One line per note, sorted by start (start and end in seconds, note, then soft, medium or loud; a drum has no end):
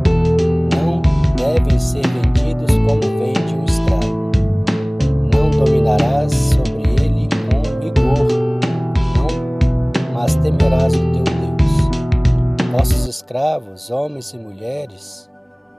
0.05 1.00 E2 loud
0.05 0.38 B2 medium
0.05 0.35 A4 loud
0.05 kick loud
0.05 closed hi-hat medium
0.25 closed hi-hat soft
0.38 1.34 B2 medium
0.38 1.00 G4 medium
0.38 closed hi-hat medium
0.71 2.36 E3 medium
0.71 snare loud
0.71 snare medium
0.71 closed hi-hat medium
1.04 1.30 D2 medium
1.04 2.00 E4 medium
1.04 kick medium
1.04 open hi-hat medium
1.24 kick medium
1.24 closed hi-hat soft
1.35 2.02 B2 medium
1.35 closed hi-hat medium
1.57 kick loud
1.70 1.96 B1 medium
1.70 kick loud
1.70 closed hi-hat medium
2.03 2.70 B2 medium
2.03 snare loud
2.03 snare medium
2.03 closed hi-hat medium
2.24 kick medium
2.36 2.69 D4 medium
2.36 kick loud
2.36 closed hi-hat medium
2.69 2.95 A1 loud
2.69 3.01 A2 medium
2.69 2.99 A4 loud
2.69 kick loud
2.69 closed hi-hat medium
2.89 closed hi-hat soft
3.02 3.99 A2 medium
3.02 3.64 G4 medium
3.02 closed hi-hat medium
3.35 5.00 E3 medium
3.35 snare loud
3.35 snare medium
3.35 closed hi-hat medium
3.68 4.63 E4 medium
3.68 kick medium
3.68 open hi-hat medium
3.88 kick medium
3.88 closed hi-hat soft
4.00 4.65 A2 medium
4.00 closed hi-hat medium
4.34 4.60 G1 medium
4.34 kick loud
4.34 closed hi-hat medium
4.67 5.31 A2 medium
4.67 snare loud
4.67 snare medium
4.67 closed hi-hat loud
4.99 5.26 C#2 medium
4.99 5.33 C4 medium
4.99 closed hi-hat medium
5.32 6.28 D2 loud
5.32 5.65 A2 medium
5.32 5.63 A4 loud
5.32 kick loud
5.32 closed hi-hat medium
5.52 closed hi-hat soft
5.66 6.62 A2 medium
5.66 6.28 G4 medium
5.66 closed hi-hat medium
5.98 7.64 D3 medium
5.98 snare loud
5.98 snare medium
5.98 closed hi-hat medium
6.32 6.58 C2 loud
6.32 7.27 E4 medium
6.32 open hi-hat medium
6.52 kick medium
6.52 closed hi-hat medium
6.64 7.30 A2 medium
6.64 closed hi-hat medium
6.84 kick medium
6.97 7.24 A1 medium
6.97 kick loud
6.97 closed hi-hat medium
7.31 7.97 A2 medium
7.31 snare loud
7.31 snare medium
7.31 closed hi-hat medium
7.51 kick loud
7.64 7.97 C4 medium
7.64 closed hi-hat medium
7.96 8.22 C2 loud
7.96 8.28 B2 medium
7.96 8.26 A4 loud
7.96 kick loud
7.96 closed hi-hat medium
8.16 closed hi-hat soft
8.29 9.94 B2 medium
8.29 8.91 G4 medium
8.29 closed hi-hat medium
8.62 10.28 E3 medium
8.62 snare loud
8.62 snare medium
8.62 closed hi-hat medium
8.96 9.91 E4 medium
8.96 kick medium
8.96 open hi-hat medium
9.15 kick medium
9.15 closed hi-hat soft
9.28 10.60 B3 medium
9.28 closed hi-hat medium
9.61 9.87 B1 medium
9.61 kick loud
9.61 closed hi-hat medium
9.95 10.60 C3 medium
9.95 snare loud
9.95 snare medium
9.95 closed hi-hat loud
10.27 10.53 D#2 loud
10.27 10.60 C4 medium
10.27 closed hi-hat medium
10.60 11.55 E2 loud
10.60 10.93 B2 medium
10.60 10.90 A4 loud
10.60 kick loud
10.60 closed hi-hat medium
10.80 closed hi-hat soft
10.93 11.89 B2 medium
10.93 11.55 G4 medium
10.93 closed hi-hat medium
11.26 12.91 E3 medium
11.26 snare loud
11.26 snare medium
11.26 closed hi-hat medium
11.59 11.85 D2 medium
11.59 12.55 E4 medium
11.59 kick medium
11.59 open hi-hat medium
11.79 kick medium
11.79 closed hi-hat medium
11.90 12.57 B2 medium
11.90 closed hi-hat medium
12.12 kick loud
12.25 12.51 B1 medium
12.25 kick loud
12.25 closed hi-hat medium
12.59 13.07 B2 medium
12.59 snare loud
12.59 snare medium
12.59 closed hi-hat loud
12.79 kick medium
12.91 13.07 D4 medium
12.91 kick loud
12.91 closed hi-hat medium